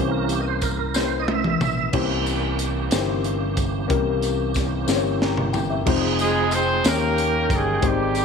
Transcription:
0.00 1.56 C2 loud
0.00 0.91 C3 medium
0.00 0.39 E3 medium
0.00 0.40 A#3 medium
0.00 0.70 A#3 medium
0.00 0.40 C#4 medium
0.00 0.71 C#4 medium
0.00 0.71 E4 medium
0.00 0.11 G4 medium
0.00 0.72 C5 medium
0.11 0.29 A#4 medium
0.28 0.42 G4 medium
0.28 closed hi-hat soft
0.28 tambourine soft
0.41 0.46 D#5 medium
0.47 0.64 C5 medium
0.61 0.78 A#4 medium
0.61 kick medium
0.61 closed hi-hat medium
0.61 tambourine medium
0.79 0.96 A#4 medium
0.94 1.69 A#3 medium
0.94 1.69 C#4 medium
0.94 1.70 E4 medium
0.94 1.02 B4 medium
0.94 1.21 C5 medium
0.94 snare medium
0.94 tambourine medium
1.03 1.74 C5 medium
1.20 1.27 D#5 medium
1.28 1.90 E5 loud
1.28 high tom medium
1.44 mid tom medium
1.60 1.90 A#1 medium
1.60 mid tom loud
1.60 tambourine soft
1.92 2.88 C2 loud
1.92 2.87 C3 medium
1.92 5.82 C3 medium
1.92 5.83 E3 medium
1.92 2.67 A#3 medium
1.92 5.83 A#3 medium
1.92 2.67 C#4 medium
1.92 5.82 C#4 medium
1.92 2.68 E4 medium
1.92 2.68 G4 medium
1.92 5.83 G4 medium
1.92 2.68 C5 medium
1.92 kick loud
1.92 crash medium
2.26 closed hi-hat soft
2.26 tambourine soft
2.59 closed hi-hat medium
2.59 tambourine soft
2.90 3.86 G1 medium
2.90 3.65 A#3 medium
2.90 3.66 C#4 medium
2.90 2.98 D#4 medium
2.90 3.66 G4 medium
2.90 3.66 C5 medium
2.90 snare loud
2.90 closed hi-hat medium
2.90 tambourine medium
2.98 3.69 E4 medium
3.24 closed hi-hat soft
3.57 kick medium
3.57 closed hi-hat medium
3.57 tambourine soft
3.88 4.84 C2 loud
3.88 4.84 C3 medium
3.88 4.63 A#3 loud
3.88 4.64 C#4 medium
3.88 4.64 E4 medium
3.88 4.64 G4 medium
3.88 4.65 A#4 loud
3.88 kick loud
3.88 closed hi-hat medium
4.22 closed hi-hat soft
4.22 tambourine medium
4.54 kick medium
4.54 snare soft
4.54 closed hi-hat medium
4.54 tambourine medium
4.87 5.82 G1 medium
4.87 5.62 A#3 medium
4.87 5.62 C#4 medium
4.87 5.62 E4 medium
4.87 5.63 G4 medium
4.87 4.95 C5 medium
4.87 snare medium
4.87 tambourine medium
4.96 5.66 C#5 medium
5.21 5.52 A#5 medium
5.21 snare medium
5.37 mid tom medium
5.53 5.69 G5 medium
5.53 floor tom loud
5.53 tambourine soft
5.70 6.01 E5 medium
5.86 6.80 F1 loud
5.86 6.85 F3 medium
5.86 6.60 G#3 medium
5.86 6.84 G#3 medium
5.86 6.85 C4 medium
5.86 6.61 C4 medium
5.86 6.84 D#4 medium
5.86 6.61 D#4 medium
5.86 6.61 F4 medium
5.86 5.93 G4 medium
5.86 6.61 C5 loud
5.86 kick loud
5.86 crash loud
5.93 6.88 G#4 medium
6.19 6.51 G#3 medium
6.19 6.51 G#4 loud
6.19 closed hi-hat medium
6.19 tambourine medium
6.51 6.85 C4 medium
6.51 6.85 C5 loud
6.51 closed hi-hat medium
6.51 tambourine medium
6.84 7.46 D#2 loud
6.84 7.79 D#3 medium
6.84 7.80 D#3 medium
6.84 7.58 A#3 medium
6.84 7.83 A#3 medium
6.84 7.52 A#3 medium
6.84 7.59 C#4 medium
6.84 7.83 C#4 medium
6.84 7.80 C#4 medium
6.84 7.59 D#4 medium
6.84 7.59 G4 medium
6.84 7.79 G4 medium
6.84 7.52 A#4 loud
6.84 7.60 C#5 medium
6.84 7.83 G5 medium
6.84 snare loud
6.84 closed hi-hat medium
6.84 tambourine loud
7.18 closed hi-hat medium
7.49 7.80 G1 loud
7.49 kick medium
7.49 closed hi-hat medium
7.49 tambourine soft
7.54 7.85 G#3 loud
7.54 7.85 G#4 loud
7.81 8.25 G#1 loud
7.81 8.25 G#2 medium
7.81 8.25 D#3 medium
7.81 8.25 G#3 medium
7.81 8.25 C4 medium
7.81 8.25 D#4 medium
7.81 7.89 F#4 medium
7.81 8.25 G4 medium
7.81 8.25 C5 medium
7.81 kick loud
7.81 closed hi-hat medium
7.86 8.25 G3 medium
7.86 8.25 G4 loud
7.86 8.25 G4 medium
8.15 closed hi-hat soft
8.15 tambourine medium

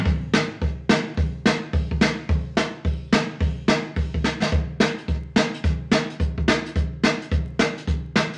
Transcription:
0.05 kick loud
0.05 open hi-hat medium
0.33 snare loud
0.62 kick loud
0.62 open hi-hat soft
0.89 snare loud
1.17 kick loud
1.17 open hi-hat medium
1.46 snare loud
1.73 kick loud
1.73 open hi-hat medium
1.91 kick medium
2.01 snare loud
2.29 kick loud
2.29 open hi-hat medium
2.57 snare loud
2.84 kick loud
2.84 open hi-hat medium
3.13 snare loud
3.40 kick loud
3.40 open hi-hat medium
3.68 snare loud
3.96 kick loud
3.96 open hi-hat medium
4.14 kick medium
4.24 snare medium
4.42 snare medium
4.52 kick loud
4.52 closed hi-hat medium
4.80 snare loud
4.80 closed hi-hat medium
4.98 closed hi-hat medium
5.08 kick loud
5.08 closed hi-hat medium
5.36 snare loud
5.36 closed hi-hat medium
5.54 closed hi-hat medium
5.64 kick loud
5.64 closed hi-hat medium
5.91 snare loud
5.91 closed hi-hat medium
6.10 closed hi-hat medium
6.20 kick loud
6.20 closed hi-hat medium
6.38 kick medium
6.48 snare loud
6.48 closed hi-hat medium
6.66 closed hi-hat medium
6.76 kick loud
6.76 closed hi-hat medium
7.04 snare loud
7.04 closed hi-hat medium
7.22 closed hi-hat medium
7.31 kick loud
7.31 closed hi-hat medium
7.59 snare loud
7.59 closed hi-hat medium
7.77 closed hi-hat medium
7.87 kick loud
7.87 closed hi-hat medium
8.16 snare loud
8.16 closed hi-hat medium
8.33 closed hi-hat medium

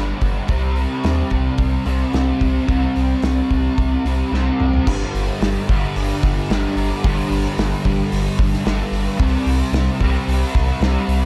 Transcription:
0.00 0.13 G1 loud
0.00 0.48 G2 medium
0.00 0.47 D3 medium
0.00 0.49 G3 medium
0.21 0.40 G1 medium
0.21 kick medium
0.21 open hi-hat medium
0.48 0.86 C2 medium
0.48 1.84 C3 medium
0.48 1.86 G3 loud
0.48 1.84 C4 loud
0.48 kick loud
0.48 open hi-hat medium
0.76 open hi-hat medium
1.04 1.23 D#2 medium
1.04 snare loud
1.04 open hi-hat medium
1.30 1.49 C2 medium
1.30 kick medium
1.30 open hi-hat soft
1.58 1.77 C2 medium
1.58 kick loud
1.58 open hi-hat medium
1.85 2.05 C2 medium
1.85 2.12 C3 medium
1.85 2.14 G3 medium
1.85 2.12 C4 medium
1.85 open hi-hat medium
2.13 2.32 C2 medium
2.13 2.65 C3 medium
2.13 2.68 G3 medium
2.13 2.68 C4 medium
2.13 snare loud
2.13 open hi-hat medium
2.41 2.59 C2 medium
2.41 kick medium
2.41 open hi-hat medium
2.67 2.87 C2 medium
2.67 4.02 C3 medium
2.67 4.03 G3 loud
2.67 4.03 C4 loud
2.67 kick loud
2.67 open hi-hat medium
2.96 3.15 C2 loud
2.96 open hi-hat medium
3.22 3.41 C2 medium
3.22 snare loud
3.22 open hi-hat medium
3.51 3.69 C2 medium
3.51 kick medium
3.51 open hi-hat soft
3.78 3.96 C2 medium
3.78 kick loud
3.78 open hi-hat medium
4.05 4.23 C2 medium
4.05 4.31 C3 medium
4.05 4.32 G3 medium
4.05 4.31 C4 medium
4.05 open hi-hat medium
4.32 4.50 C2 medium
4.32 4.85 C3 medium
4.32 4.85 G3 medium
4.32 4.86 C4 medium
4.32 snare medium
4.60 4.78 C2 medium
4.60 mid tom medium
4.74 floor tom medium
4.87 5.04 G1 medium
4.87 5.70 G2 medium
4.87 5.67 D3 loud
4.87 5.68 G3 loud
4.87 kick loud
4.87 crash loud
5.14 5.31 G1 loud
5.14 open hi-hat medium
5.41 5.57 G1 medium
5.41 snare loud
5.41 open hi-hat medium
5.68 5.85 G1 medium
5.68 6.49 G2 medium
5.68 6.48 D3 medium
5.68 6.51 G3 medium
5.68 kick medium
5.68 open hi-hat medium
5.96 6.12 G1 medium
5.96 open hi-hat medium
6.23 6.39 G1 medium
6.23 kick loud
6.23 snare soft
6.23 open hi-hat medium
6.50 6.66 G1 medium
6.50 7.02 G2 medium
6.50 7.02 D3 medium
6.50 7.06 G3 medium
6.50 snare loud
6.50 open hi-hat medium
6.76 6.92 G1 medium
6.76 open hi-hat medium
7.04 7.21 G1 loud
7.04 7.84 G2 medium
7.04 7.84 D3 loud
7.04 7.84 G3 loud
7.04 kick loud
7.04 open hi-hat medium
7.30 7.47 G1 loud
7.30 open hi-hat medium
7.58 7.74 G1 medium
7.58 snare loud
7.58 open hi-hat medium
7.84 8.02 G1 loud
7.84 8.63 G2 medium
7.84 8.65 D3 medium
7.84 8.66 G3 medium
7.84 kick medium
7.84 open hi-hat medium
8.12 8.28 G1 loud
8.12 open hi-hat medium
8.39 8.55 G1 medium
8.39 kick loud
8.39 snare soft
8.39 open hi-hat medium
8.53 snare soft
8.64 8.82 G1 loud
8.64 9.18 G2 medium
8.64 9.17 D3 loud
8.64 9.19 G3 loud
8.64 snare loud
8.64 open hi-hat medium
8.91 9.08 G1 medium
8.91 open hi-hat medium
9.18 9.36 C2 medium
9.18 10.03 C3 loud
9.18 10.01 G3 loud
9.18 10.00 C4 loud
9.18 kick loud
9.18 open hi-hat medium
9.46 9.63 C2 medium
9.46 open hi-hat medium
9.72 9.89 C2 medium
9.72 snare loud
9.72 open hi-hat medium
10.00 10.17 C2 medium
10.00 10.80 C3 medium
10.00 10.82 G3 medium
10.00 10.80 C4 loud
10.00 kick medium
10.00 open hi-hat medium
10.28 10.44 C2 medium
10.28 open hi-hat medium
10.55 10.71 C2 loud
10.55 kick medium
10.55 snare soft
10.55 open hi-hat medium
10.80 10.97 C2 medium
10.80 11.26 C3 medium
10.80 11.26 G3 medium
10.80 11.26 C4 loud
10.80 snare loud
10.80 open hi-hat medium
11.08 11.25 C2 medium
11.08 open hi-hat medium

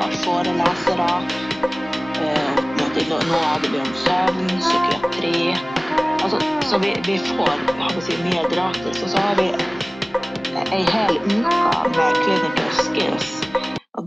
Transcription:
0.00 0.43 C2 loud
0.00 13.78 C3 medium
0.00 13.78 C4 medium
0.00 3.19 D#4 medium
0.00 closed hi-hat soft
0.14 kick loud
0.23 closed hi-hat medium
0.44 1.07 D2 loud
0.44 closed hi-hat medium
0.66 snare loud
0.66 closed hi-hat medium
0.66 low woodblock medium
0.87 closed hi-hat medium
0.87 low woodblock medium
1.08 1.92 C2 loud
1.08 closed hi-hat medium
1.29 open hi-hat loud
1.51 kick loud
1.51 closed hi-hat medium
1.63 low woodblock medium
1.72 closed hi-hat medium
1.93 2.77 C2 loud
1.93 closed hi-hat medium
2.14 closed hi-hat medium
2.36 snare loud
2.36 closed hi-hat medium
2.36 swell medium
2.57 closed hi-hat medium
2.57 low woodblock medium
2.78 3.20 D#2 loud
2.78 snare medium
2.78 closed hi-hat medium
3.00 kick loud
3.00 open hi-hat loud
3.21 3.83 C2 loud
3.21 10.00 F4 loud
3.21 kick loud
3.21 closed hi-hat medium
3.21 crash medium
3.33 low woodblock medium
3.42 closed hi-hat medium
3.55 kick loud
3.64 closed hi-hat medium
3.85 4.47 D2 loud
3.85 closed hi-hat medium
4.06 snare loud
4.06 closed hi-hat medium
4.06 low woodblock medium
4.27 closed hi-hat medium
4.27 low woodblock medium
4.49 5.32 C2 loud
4.49 closed hi-hat medium
4.61 4.91 F4 medium
4.70 open hi-hat loud
4.91 kick loud
4.91 closed hi-hat medium
5.03 low woodblock medium
5.12 closed hi-hat medium
5.34 5.96 G1 medium
5.34 closed hi-hat medium
5.55 closed hi-hat medium
5.76 snare loud
5.76 closed hi-hat medium
5.89 6.19 D#4 medium
5.97 6.60 C2 medium
5.97 closed hi-hat medium
5.97 low woodblock medium
6.19 closed hi-hat medium
6.40 6.74 D#4 loud
6.40 kick loud
6.40 open hi-hat loud
6.61 7.24 C2 loud
6.61 kick loud
6.61 closed hi-hat medium
6.74 low woodblock medium
6.83 closed hi-hat medium
6.95 kick loud
7.04 closed hi-hat medium
7.25 7.88 D2 loud
7.25 closed hi-hat medium
7.46 snare loud
7.46 closed hi-hat medium
7.46 low woodblock medium
7.68 closed hi-hat medium
7.68 low woodblock medium
7.89 8.73 C2 loud
7.89 closed hi-hat medium
8.10 open hi-hat medium
8.32 kick loud
8.32 closed hi-hat medium
8.44 low woodblock medium
8.53 closed hi-hat medium
8.74 9.15 D#2 medium
8.74 closed hi-hat medium
8.95 closed hi-hat medium
9.17 snare loud
9.17 closed hi-hat medium
9.38 10.00 C2 loud
9.38 closed hi-hat medium
9.38 low woodblock medium
9.59 snare medium
9.59 closed hi-hat medium
9.81 kick loud
9.81 open hi-hat medium
10.02 10.64 C2 loud
10.02 13.78 D#4 medium
10.02 kick loud
10.02 closed hi-hat medium
10.14 low woodblock medium
10.23 closed hi-hat medium
10.36 kick loud
10.45 closed hi-hat medium
10.66 11.28 D2 loud
10.66 closed hi-hat medium
10.87 snare loud
10.87 closed hi-hat medium
10.87 low woodblock medium
11.09 closed hi-hat medium
11.09 low woodblock medium
11.30 12.13 C2 loud
11.30 closed hi-hat medium
11.42 11.72 F4 loud
11.51 open hi-hat medium
11.72 kick loud
11.72 closed hi-hat medium
11.85 low woodblock medium
11.93 12.54 B4 loud
11.93 closed hi-hat soft
12.15 12.77 G1 loud
12.15 closed hi-hat medium
12.36 closed hi-hat medium
12.57 snare loud
12.57 closed hi-hat medium
12.78 13.41 C2 loud
12.78 closed hi-hat medium
12.78 low woodblock medium
13.00 closed hi-hat medium
13.21 kick loud
13.21 open hi-hat loud
13.42 13.78 C2 loud
13.42 kick loud
13.42 closed hi-hat medium
13.55 low woodblock medium
13.64 closed hi-hat medium

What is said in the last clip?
har forelesere. eh, opp mot, nå hadde vi om søvn, psykiatri. Altså, så vi, vi får si, mye gratis. Og så har vi ei hel uke med clinical skills, og